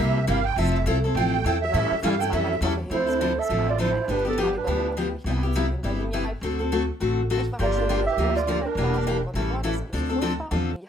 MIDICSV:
0, 0, Header, 1, 6, 480
1, 0, Start_track
1, 0, Key_signature, -1, "minor"
1, 0, Tempo, 292113
1, 942, Time_signature, 4, 2, 24, 8
1, 17686, End_track
2, 0, Start_track
2, 0, Title_t, "Clarinet"
2, 0, Program_c, 0, 71
2, 4814, Note_on_c, 0, 72, 91
2, 5574, Note_on_c, 0, 76, 95
2, 5599, Note_off_c, 0, 72, 0
2, 6038, Note_off_c, 0, 76, 0
2, 6074, Note_on_c, 0, 74, 95
2, 6237, Note_off_c, 0, 74, 0
2, 6257, Note_on_c, 0, 72, 87
2, 6759, Note_on_c, 0, 71, 85
2, 6784, Note_off_c, 0, 72, 0
2, 7011, Note_off_c, 0, 71, 0
2, 7040, Note_on_c, 0, 69, 75
2, 7201, Note_off_c, 0, 69, 0
2, 7246, Note_on_c, 0, 67, 76
2, 7513, Note_on_c, 0, 71, 73
2, 7538, Note_off_c, 0, 67, 0
2, 8171, Note_off_c, 0, 71, 0
2, 12530, Note_on_c, 0, 74, 95
2, 13209, Note_off_c, 0, 74, 0
2, 13255, Note_on_c, 0, 76, 98
2, 13690, Note_off_c, 0, 76, 0
2, 13741, Note_on_c, 0, 74, 92
2, 14229, Note_on_c, 0, 70, 79
2, 14253, Note_off_c, 0, 74, 0
2, 15169, Note_off_c, 0, 70, 0
2, 17686, End_track
3, 0, Start_track
3, 0, Title_t, "Accordion"
3, 0, Program_c, 1, 21
3, 0, Note_on_c, 1, 76, 96
3, 413, Note_off_c, 1, 76, 0
3, 471, Note_on_c, 1, 77, 91
3, 737, Note_off_c, 1, 77, 0
3, 738, Note_on_c, 1, 79, 121
3, 935, Note_off_c, 1, 79, 0
3, 948, Note_on_c, 1, 76, 80
3, 1391, Note_off_c, 1, 76, 0
3, 1902, Note_on_c, 1, 79, 113
3, 2606, Note_off_c, 1, 79, 0
3, 2662, Note_on_c, 1, 76, 109
3, 3293, Note_off_c, 1, 76, 0
3, 3338, Note_on_c, 1, 77, 93
3, 3607, Note_on_c, 1, 79, 111
3, 3609, Note_off_c, 1, 77, 0
3, 3808, Note_off_c, 1, 79, 0
3, 3823, Note_on_c, 1, 76, 90
3, 4268, Note_off_c, 1, 76, 0
3, 4782, Note_on_c, 1, 64, 77
3, 5488, Note_off_c, 1, 64, 0
3, 5541, Note_on_c, 1, 69, 80
3, 6021, Note_off_c, 1, 69, 0
3, 6030, Note_on_c, 1, 65, 74
3, 6213, Note_off_c, 1, 65, 0
3, 6233, Note_on_c, 1, 64, 74
3, 6675, Note_off_c, 1, 64, 0
3, 6727, Note_on_c, 1, 62, 70
3, 6995, Note_off_c, 1, 62, 0
3, 7008, Note_on_c, 1, 60, 68
3, 7184, Note_off_c, 1, 60, 0
3, 7210, Note_on_c, 1, 59, 63
3, 7458, Note_off_c, 1, 59, 0
3, 7491, Note_on_c, 1, 62, 68
3, 8160, Note_off_c, 1, 62, 0
3, 12491, Note_on_c, 1, 65, 76
3, 13188, Note_off_c, 1, 65, 0
3, 13247, Note_on_c, 1, 67, 83
3, 13686, Note_off_c, 1, 67, 0
3, 13713, Note_on_c, 1, 65, 76
3, 14158, Note_off_c, 1, 65, 0
3, 14201, Note_on_c, 1, 62, 66
3, 15155, Note_off_c, 1, 62, 0
3, 17686, End_track
4, 0, Start_track
4, 0, Title_t, "Steel-string acoustic guitar"
4, 0, Program_c, 2, 25
4, 0, Note_on_c, 2, 48, 76
4, 0, Note_on_c, 2, 55, 81
4, 0, Note_on_c, 2, 58, 71
4, 0, Note_on_c, 2, 64, 76
4, 0, Note_on_c, 2, 67, 90
4, 287, Note_off_c, 2, 55, 0
4, 288, Note_off_c, 2, 48, 0
4, 289, Note_off_c, 2, 58, 0
4, 291, Note_off_c, 2, 64, 0
4, 296, Note_off_c, 2, 67, 0
4, 448, Note_on_c, 2, 48, 89
4, 451, Note_on_c, 2, 55, 99
4, 461, Note_on_c, 2, 64, 91
4, 462, Note_on_c, 2, 58, 97
4, 466, Note_on_c, 2, 67, 95
4, 627, Note_off_c, 2, 48, 0
4, 629, Note_off_c, 2, 55, 0
4, 634, Note_off_c, 2, 58, 0
4, 634, Note_off_c, 2, 64, 0
4, 636, Note_off_c, 2, 67, 0
4, 945, Note_on_c, 2, 53, 82
4, 953, Note_on_c, 2, 60, 80
4, 958, Note_on_c, 2, 64, 90
4, 962, Note_on_c, 2, 69, 89
4, 1255, Note_off_c, 2, 53, 0
4, 1260, Note_off_c, 2, 60, 0
4, 1262, Note_off_c, 2, 64, 0
4, 1264, Note_off_c, 2, 69, 0
4, 1414, Note_on_c, 2, 53, 106
4, 1426, Note_on_c, 2, 60, 109
4, 1431, Note_on_c, 2, 69, 113
4, 1434, Note_on_c, 2, 64, 113
4, 1590, Note_off_c, 2, 53, 0
4, 1596, Note_off_c, 2, 60, 0
4, 1598, Note_off_c, 2, 69, 0
4, 1600, Note_off_c, 2, 64, 0
4, 1708, Note_on_c, 2, 69, 65
4, 1725, Note_on_c, 2, 64, 54
4, 1737, Note_on_c, 2, 60, 45
4, 1897, Note_off_c, 2, 69, 0
4, 1906, Note_off_c, 2, 60, 0
4, 1906, Note_off_c, 2, 64, 0
4, 1923, Note_on_c, 2, 53, 75
4, 1923, Note_on_c, 2, 64, 85
4, 1926, Note_on_c, 2, 60, 83
4, 1930, Note_on_c, 2, 69, 91
4, 2224, Note_off_c, 2, 53, 0
4, 2224, Note_off_c, 2, 64, 0
4, 2226, Note_off_c, 2, 60, 0
4, 2228, Note_off_c, 2, 69, 0
4, 2394, Note_on_c, 2, 53, 99
4, 2396, Note_on_c, 2, 64, 99
4, 2398, Note_on_c, 2, 60, 88
4, 2409, Note_on_c, 2, 69, 104
4, 2559, Note_off_c, 2, 53, 0
4, 2560, Note_off_c, 2, 64, 0
4, 2561, Note_off_c, 2, 60, 0
4, 2567, Note_off_c, 2, 69, 0
4, 2860, Note_on_c, 2, 52, 83
4, 2865, Note_on_c, 2, 55, 75
4, 2868, Note_on_c, 2, 61, 87
4, 2873, Note_on_c, 2, 64, 77
4, 2875, Note_on_c, 2, 69, 80
4, 3172, Note_off_c, 2, 52, 0
4, 3174, Note_off_c, 2, 55, 0
4, 3176, Note_off_c, 2, 61, 0
4, 3178, Note_off_c, 2, 64, 0
4, 3180, Note_off_c, 2, 69, 0
4, 3338, Note_on_c, 2, 52, 101
4, 3342, Note_on_c, 2, 61, 98
4, 3344, Note_on_c, 2, 55, 109
4, 3348, Note_on_c, 2, 64, 100
4, 3351, Note_on_c, 2, 69, 110
4, 3511, Note_off_c, 2, 52, 0
4, 3513, Note_off_c, 2, 61, 0
4, 3514, Note_off_c, 2, 55, 0
4, 3516, Note_off_c, 2, 64, 0
4, 3517, Note_off_c, 2, 69, 0
4, 3616, Note_on_c, 2, 69, 70
4, 3633, Note_on_c, 2, 64, 57
4, 3648, Note_on_c, 2, 61, 54
4, 3809, Note_off_c, 2, 64, 0
4, 3810, Note_off_c, 2, 69, 0
4, 3811, Note_off_c, 2, 61, 0
4, 3823, Note_on_c, 2, 55, 74
4, 3825, Note_on_c, 2, 52, 82
4, 3829, Note_on_c, 2, 64, 75
4, 3831, Note_on_c, 2, 61, 82
4, 3841, Note_on_c, 2, 69, 85
4, 4134, Note_off_c, 2, 55, 0
4, 4135, Note_off_c, 2, 52, 0
4, 4137, Note_off_c, 2, 64, 0
4, 4138, Note_off_c, 2, 61, 0
4, 4143, Note_off_c, 2, 69, 0
4, 4300, Note_on_c, 2, 52, 97
4, 4306, Note_on_c, 2, 55, 94
4, 4308, Note_on_c, 2, 61, 101
4, 4313, Note_on_c, 2, 69, 101
4, 4314, Note_on_c, 2, 64, 108
4, 4472, Note_off_c, 2, 52, 0
4, 4475, Note_off_c, 2, 55, 0
4, 4476, Note_off_c, 2, 61, 0
4, 4479, Note_off_c, 2, 64, 0
4, 4479, Note_off_c, 2, 69, 0
4, 4779, Note_on_c, 2, 50, 62
4, 4784, Note_on_c, 2, 60, 69
4, 4786, Note_on_c, 2, 53, 66
4, 4788, Note_on_c, 2, 62, 67
4, 4793, Note_on_c, 2, 69, 70
4, 5029, Note_off_c, 2, 69, 0
4, 5047, Note_off_c, 2, 50, 0
4, 5047, Note_off_c, 2, 62, 0
4, 5049, Note_on_c, 2, 69, 56
4, 5050, Note_off_c, 2, 60, 0
4, 5051, Note_off_c, 2, 53, 0
4, 5067, Note_on_c, 2, 62, 51
4, 5071, Note_on_c, 2, 60, 44
4, 5247, Note_off_c, 2, 69, 0
4, 5252, Note_off_c, 2, 60, 0
4, 5256, Note_off_c, 2, 62, 0
4, 5272, Note_on_c, 2, 50, 88
4, 5272, Note_on_c, 2, 60, 81
4, 5274, Note_on_c, 2, 53, 83
4, 5277, Note_on_c, 2, 62, 83
4, 5282, Note_on_c, 2, 69, 97
4, 5438, Note_off_c, 2, 60, 0
4, 5439, Note_off_c, 2, 50, 0
4, 5440, Note_off_c, 2, 53, 0
4, 5441, Note_off_c, 2, 62, 0
4, 5443, Note_off_c, 2, 69, 0
4, 5751, Note_on_c, 2, 53, 69
4, 5752, Note_on_c, 2, 50, 55
4, 5756, Note_on_c, 2, 60, 69
4, 5761, Note_on_c, 2, 62, 72
4, 5762, Note_on_c, 2, 69, 73
4, 6059, Note_off_c, 2, 53, 0
4, 6060, Note_off_c, 2, 50, 0
4, 6062, Note_off_c, 2, 60, 0
4, 6064, Note_off_c, 2, 62, 0
4, 6064, Note_off_c, 2, 69, 0
4, 6218, Note_on_c, 2, 50, 77
4, 6229, Note_on_c, 2, 53, 74
4, 6229, Note_on_c, 2, 60, 72
4, 6239, Note_on_c, 2, 62, 84
4, 6243, Note_on_c, 2, 69, 86
4, 6392, Note_off_c, 2, 50, 0
4, 6398, Note_off_c, 2, 53, 0
4, 6398, Note_off_c, 2, 60, 0
4, 6403, Note_off_c, 2, 62, 0
4, 6405, Note_off_c, 2, 69, 0
4, 6717, Note_on_c, 2, 50, 61
4, 6718, Note_on_c, 2, 53, 63
4, 6722, Note_on_c, 2, 59, 63
4, 6726, Note_on_c, 2, 62, 71
4, 6732, Note_on_c, 2, 67, 66
4, 6962, Note_off_c, 2, 67, 0
4, 6978, Note_off_c, 2, 50, 0
4, 6979, Note_off_c, 2, 53, 0
4, 6981, Note_off_c, 2, 59, 0
4, 6982, Note_on_c, 2, 67, 58
4, 6983, Note_off_c, 2, 62, 0
4, 7008, Note_on_c, 2, 62, 51
4, 7017, Note_on_c, 2, 59, 44
4, 7173, Note_off_c, 2, 59, 0
4, 7176, Note_off_c, 2, 67, 0
4, 7183, Note_off_c, 2, 62, 0
4, 7191, Note_on_c, 2, 50, 78
4, 7192, Note_on_c, 2, 59, 94
4, 7193, Note_on_c, 2, 53, 88
4, 7203, Note_on_c, 2, 62, 89
4, 7203, Note_on_c, 2, 67, 94
4, 7360, Note_off_c, 2, 50, 0
4, 7361, Note_off_c, 2, 59, 0
4, 7362, Note_off_c, 2, 53, 0
4, 7366, Note_off_c, 2, 62, 0
4, 7366, Note_off_c, 2, 67, 0
4, 7678, Note_on_c, 2, 50, 64
4, 7678, Note_on_c, 2, 53, 67
4, 7684, Note_on_c, 2, 62, 70
4, 7686, Note_on_c, 2, 59, 68
4, 7691, Note_on_c, 2, 67, 71
4, 7985, Note_off_c, 2, 50, 0
4, 7985, Note_off_c, 2, 53, 0
4, 7988, Note_off_c, 2, 62, 0
4, 7989, Note_off_c, 2, 59, 0
4, 7991, Note_off_c, 2, 67, 0
4, 8162, Note_on_c, 2, 50, 69
4, 8167, Note_on_c, 2, 53, 70
4, 8170, Note_on_c, 2, 62, 79
4, 8171, Note_on_c, 2, 59, 78
4, 8179, Note_on_c, 2, 67, 82
4, 8327, Note_off_c, 2, 50, 0
4, 8330, Note_off_c, 2, 53, 0
4, 8331, Note_off_c, 2, 62, 0
4, 8332, Note_off_c, 2, 59, 0
4, 8336, Note_off_c, 2, 67, 0
4, 8643, Note_on_c, 2, 48, 64
4, 8644, Note_on_c, 2, 55, 64
4, 8656, Note_on_c, 2, 59, 68
4, 8658, Note_on_c, 2, 64, 69
4, 8659, Note_on_c, 2, 67, 72
4, 8904, Note_off_c, 2, 48, 0
4, 8904, Note_off_c, 2, 55, 0
4, 8904, Note_off_c, 2, 67, 0
4, 8910, Note_off_c, 2, 59, 0
4, 8911, Note_off_c, 2, 64, 0
4, 8924, Note_on_c, 2, 67, 60
4, 8947, Note_on_c, 2, 64, 48
4, 8957, Note_on_c, 2, 59, 49
4, 9109, Note_off_c, 2, 67, 0
4, 9114, Note_off_c, 2, 59, 0
4, 9121, Note_off_c, 2, 64, 0
4, 9127, Note_on_c, 2, 48, 81
4, 9128, Note_on_c, 2, 55, 88
4, 9134, Note_on_c, 2, 59, 82
4, 9138, Note_on_c, 2, 64, 94
4, 9146, Note_on_c, 2, 67, 93
4, 9291, Note_off_c, 2, 48, 0
4, 9291, Note_off_c, 2, 55, 0
4, 9294, Note_off_c, 2, 59, 0
4, 9296, Note_off_c, 2, 64, 0
4, 9300, Note_off_c, 2, 67, 0
4, 9589, Note_on_c, 2, 48, 65
4, 9595, Note_on_c, 2, 55, 66
4, 9596, Note_on_c, 2, 59, 69
4, 9598, Note_on_c, 2, 64, 68
4, 9602, Note_on_c, 2, 67, 65
4, 9903, Note_off_c, 2, 48, 0
4, 9906, Note_off_c, 2, 55, 0
4, 9906, Note_off_c, 2, 59, 0
4, 9907, Note_off_c, 2, 64, 0
4, 9909, Note_off_c, 2, 67, 0
4, 10073, Note_on_c, 2, 48, 75
4, 10079, Note_on_c, 2, 55, 72
4, 10080, Note_on_c, 2, 59, 86
4, 10085, Note_on_c, 2, 64, 83
4, 10090, Note_on_c, 2, 67, 75
4, 10245, Note_off_c, 2, 48, 0
4, 10247, Note_off_c, 2, 55, 0
4, 10248, Note_off_c, 2, 59, 0
4, 10250, Note_off_c, 2, 64, 0
4, 10253, Note_off_c, 2, 67, 0
4, 10560, Note_on_c, 2, 50, 65
4, 10564, Note_on_c, 2, 60, 65
4, 10566, Note_on_c, 2, 57, 65
4, 10574, Note_on_c, 2, 66, 68
4, 10577, Note_on_c, 2, 69, 73
4, 10810, Note_off_c, 2, 69, 0
4, 10824, Note_off_c, 2, 50, 0
4, 10826, Note_off_c, 2, 60, 0
4, 10827, Note_off_c, 2, 57, 0
4, 10830, Note_on_c, 2, 69, 56
4, 10831, Note_off_c, 2, 66, 0
4, 10851, Note_on_c, 2, 66, 51
4, 10860, Note_on_c, 2, 60, 45
4, 11024, Note_off_c, 2, 60, 0
4, 11024, Note_off_c, 2, 69, 0
4, 11030, Note_off_c, 2, 66, 0
4, 11040, Note_on_c, 2, 50, 86
4, 11043, Note_on_c, 2, 57, 78
4, 11043, Note_on_c, 2, 60, 84
4, 11049, Note_on_c, 2, 69, 97
4, 11050, Note_on_c, 2, 66, 86
4, 11209, Note_off_c, 2, 50, 0
4, 11210, Note_off_c, 2, 57, 0
4, 11210, Note_off_c, 2, 60, 0
4, 11213, Note_off_c, 2, 69, 0
4, 11214, Note_off_c, 2, 66, 0
4, 11511, Note_on_c, 2, 50, 63
4, 11518, Note_on_c, 2, 57, 58
4, 11522, Note_on_c, 2, 66, 75
4, 11527, Note_on_c, 2, 60, 62
4, 11527, Note_on_c, 2, 69, 73
4, 11824, Note_off_c, 2, 50, 0
4, 11828, Note_off_c, 2, 57, 0
4, 11830, Note_off_c, 2, 66, 0
4, 11833, Note_off_c, 2, 60, 0
4, 11833, Note_off_c, 2, 69, 0
4, 11995, Note_on_c, 2, 57, 74
4, 11996, Note_on_c, 2, 50, 73
4, 12002, Note_on_c, 2, 60, 82
4, 12005, Note_on_c, 2, 66, 83
4, 12010, Note_on_c, 2, 69, 90
4, 12167, Note_off_c, 2, 50, 0
4, 12167, Note_off_c, 2, 57, 0
4, 12170, Note_off_c, 2, 60, 0
4, 12171, Note_off_c, 2, 66, 0
4, 12174, Note_off_c, 2, 69, 0
4, 12469, Note_on_c, 2, 53, 70
4, 12470, Note_on_c, 2, 50, 67
4, 12478, Note_on_c, 2, 62, 66
4, 12480, Note_on_c, 2, 58, 65
4, 12486, Note_on_c, 2, 67, 75
4, 12738, Note_off_c, 2, 67, 0
4, 12739, Note_off_c, 2, 50, 0
4, 12739, Note_off_c, 2, 53, 0
4, 12743, Note_off_c, 2, 62, 0
4, 12744, Note_off_c, 2, 58, 0
4, 12758, Note_on_c, 2, 67, 58
4, 12777, Note_on_c, 2, 62, 54
4, 12782, Note_on_c, 2, 58, 43
4, 12948, Note_off_c, 2, 67, 0
4, 12949, Note_off_c, 2, 58, 0
4, 12958, Note_off_c, 2, 62, 0
4, 12966, Note_on_c, 2, 50, 84
4, 12969, Note_on_c, 2, 53, 87
4, 12969, Note_on_c, 2, 58, 87
4, 12978, Note_on_c, 2, 62, 88
4, 12985, Note_on_c, 2, 67, 90
4, 13132, Note_off_c, 2, 50, 0
4, 13133, Note_off_c, 2, 53, 0
4, 13133, Note_off_c, 2, 58, 0
4, 13138, Note_off_c, 2, 62, 0
4, 13141, Note_off_c, 2, 67, 0
4, 13436, Note_on_c, 2, 50, 60
4, 13444, Note_on_c, 2, 53, 71
4, 13452, Note_on_c, 2, 62, 73
4, 13453, Note_on_c, 2, 58, 74
4, 13458, Note_on_c, 2, 67, 73
4, 13747, Note_off_c, 2, 50, 0
4, 13751, Note_off_c, 2, 53, 0
4, 13755, Note_off_c, 2, 58, 0
4, 13755, Note_off_c, 2, 62, 0
4, 13758, Note_off_c, 2, 67, 0
4, 13922, Note_on_c, 2, 50, 69
4, 13935, Note_on_c, 2, 58, 73
4, 13936, Note_on_c, 2, 53, 82
4, 13940, Note_on_c, 2, 62, 93
4, 13946, Note_on_c, 2, 67, 91
4, 14090, Note_off_c, 2, 50, 0
4, 14096, Note_off_c, 2, 53, 0
4, 14096, Note_off_c, 2, 58, 0
4, 14098, Note_off_c, 2, 62, 0
4, 14101, Note_off_c, 2, 67, 0
4, 14413, Note_on_c, 2, 52, 63
4, 14419, Note_on_c, 2, 58, 71
4, 14425, Note_on_c, 2, 62, 73
4, 14434, Note_on_c, 2, 67, 74
4, 14665, Note_off_c, 2, 67, 0
4, 14670, Note_off_c, 2, 52, 0
4, 14673, Note_off_c, 2, 58, 0
4, 14676, Note_off_c, 2, 62, 0
4, 14684, Note_on_c, 2, 67, 53
4, 14698, Note_on_c, 2, 62, 50
4, 14717, Note_on_c, 2, 58, 52
4, 14870, Note_off_c, 2, 67, 0
4, 14877, Note_off_c, 2, 62, 0
4, 14881, Note_off_c, 2, 58, 0
4, 14900, Note_on_c, 2, 52, 86
4, 14901, Note_on_c, 2, 58, 86
4, 14908, Note_on_c, 2, 62, 92
4, 14911, Note_on_c, 2, 67, 90
4, 15058, Note_off_c, 2, 52, 0
4, 15058, Note_off_c, 2, 58, 0
4, 15062, Note_off_c, 2, 62, 0
4, 15063, Note_off_c, 2, 67, 0
4, 15367, Note_on_c, 2, 55, 71
4, 15369, Note_on_c, 2, 52, 69
4, 15375, Note_on_c, 2, 64, 64
4, 15376, Note_on_c, 2, 61, 70
4, 15378, Note_on_c, 2, 69, 75
4, 15671, Note_off_c, 2, 55, 0
4, 15672, Note_off_c, 2, 52, 0
4, 15674, Note_off_c, 2, 64, 0
4, 15675, Note_off_c, 2, 61, 0
4, 15676, Note_off_c, 2, 69, 0
4, 15828, Note_on_c, 2, 55, 72
4, 15834, Note_on_c, 2, 52, 83
4, 15838, Note_on_c, 2, 61, 87
4, 15844, Note_on_c, 2, 64, 86
4, 15851, Note_on_c, 2, 69, 91
4, 16001, Note_off_c, 2, 55, 0
4, 16004, Note_off_c, 2, 52, 0
4, 16006, Note_off_c, 2, 61, 0
4, 16009, Note_off_c, 2, 64, 0
4, 16012, Note_off_c, 2, 69, 0
4, 16313, Note_on_c, 2, 53, 70
4, 16314, Note_on_c, 2, 50, 60
4, 16320, Note_on_c, 2, 60, 71
4, 16327, Note_on_c, 2, 62, 68
4, 16332, Note_on_c, 2, 69, 75
4, 16567, Note_off_c, 2, 69, 0
4, 16577, Note_off_c, 2, 53, 0
4, 16578, Note_off_c, 2, 50, 0
4, 16579, Note_off_c, 2, 62, 0
4, 16581, Note_off_c, 2, 60, 0
4, 16587, Note_on_c, 2, 69, 56
4, 16599, Note_on_c, 2, 62, 48
4, 16613, Note_on_c, 2, 60, 47
4, 16771, Note_off_c, 2, 62, 0
4, 16775, Note_off_c, 2, 60, 0
4, 16779, Note_off_c, 2, 69, 0
4, 16784, Note_on_c, 2, 53, 85
4, 16786, Note_on_c, 2, 50, 83
4, 16791, Note_on_c, 2, 62, 101
4, 16795, Note_on_c, 2, 60, 95
4, 16799, Note_on_c, 2, 69, 105
4, 16957, Note_off_c, 2, 53, 0
4, 16959, Note_off_c, 2, 50, 0
4, 16961, Note_off_c, 2, 62, 0
4, 16963, Note_off_c, 2, 60, 0
4, 16965, Note_off_c, 2, 69, 0
4, 17269, Note_on_c, 2, 50, 68
4, 17271, Note_on_c, 2, 60, 67
4, 17276, Note_on_c, 2, 53, 76
4, 17280, Note_on_c, 2, 62, 75
4, 17280, Note_on_c, 2, 69, 77
4, 17579, Note_off_c, 2, 50, 0
4, 17580, Note_off_c, 2, 60, 0
4, 17582, Note_off_c, 2, 53, 0
4, 17584, Note_off_c, 2, 62, 0
4, 17584, Note_off_c, 2, 69, 0
4, 17686, End_track
5, 0, Start_track
5, 0, Title_t, "Upright bass"
5, 0, Program_c, 3, 32
5, 0, Note_on_c, 3, 36, 93
5, 441, Note_off_c, 3, 36, 0
5, 452, Note_on_c, 3, 31, 94
5, 911, Note_off_c, 3, 31, 0
5, 921, Note_on_c, 3, 29, 98
5, 1396, Note_off_c, 3, 29, 0
5, 1409, Note_on_c, 3, 36, 98
5, 1875, Note_off_c, 3, 36, 0
5, 1885, Note_on_c, 3, 33, 100
5, 2358, Note_off_c, 3, 33, 0
5, 2369, Note_on_c, 3, 40, 98
5, 2840, Note_off_c, 3, 40, 0
5, 2850, Note_on_c, 3, 45, 93
5, 3113, Note_off_c, 3, 45, 0
5, 3327, Note_on_c, 3, 43, 101
5, 3798, Note_off_c, 3, 43, 0
5, 3813, Note_on_c, 3, 41, 96
5, 4274, Note_off_c, 3, 41, 0
5, 4284, Note_on_c, 3, 40, 93
5, 4751, Note_off_c, 3, 40, 0
5, 4761, Note_on_c, 3, 38, 81
5, 5537, Note_off_c, 3, 38, 0
5, 5738, Note_on_c, 3, 33, 80
5, 6509, Note_off_c, 3, 33, 0
5, 6701, Note_on_c, 3, 31, 85
5, 7472, Note_off_c, 3, 31, 0
5, 7666, Note_on_c, 3, 38, 83
5, 8436, Note_off_c, 3, 38, 0
5, 8613, Note_on_c, 3, 36, 80
5, 9388, Note_off_c, 3, 36, 0
5, 9580, Note_on_c, 3, 31, 83
5, 10353, Note_off_c, 3, 31, 0
5, 10538, Note_on_c, 3, 38, 86
5, 11313, Note_off_c, 3, 38, 0
5, 11505, Note_on_c, 3, 33, 80
5, 12277, Note_off_c, 3, 33, 0
5, 12469, Note_on_c, 3, 31, 82
5, 13238, Note_off_c, 3, 31, 0
5, 13421, Note_on_c, 3, 38, 80
5, 14193, Note_off_c, 3, 38, 0
5, 14377, Note_on_c, 3, 28, 85
5, 15150, Note_off_c, 3, 28, 0
5, 15340, Note_on_c, 3, 33, 87
5, 16111, Note_off_c, 3, 33, 0
5, 16310, Note_on_c, 3, 38, 86
5, 17075, Note_off_c, 3, 38, 0
5, 17269, Note_on_c, 3, 40, 85
5, 17675, Note_off_c, 3, 40, 0
5, 17686, End_track
6, 0, Start_track
6, 0, Title_t, "Muted upright bass strokes"
6, 3133, Note_on_c, 9, 29, 44
6, 3298, Note_off_c, 9, 29, 0
6, 17686, End_track
0, 0, End_of_file